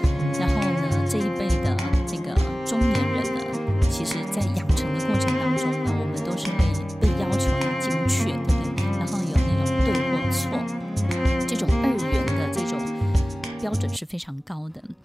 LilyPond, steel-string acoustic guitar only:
\new Staff \with { instrumentName = "Steel-string acoustic guitar" } { \time 4/4 \key ees \mixolydian \tempo 4 = 103 <des f aes c' f'>4 f8 f'8 des4 f8 aes8 | <ees g'>4 bes8 g'8 ees8 des'8 bes8 bes8 | <ees g'>4 bes8 g'8 ees8 des'8 bes8 bes8 | <des f'>8 c'8 f8 f'8 des8 c'8 f8 aes8 |
<des f'>8 c'8 f8 f'8 des8 c'8 f8 aes8 | <ees g'>8 des'8 bes8 g'8 ees8 des'8 bes8 bes8 | }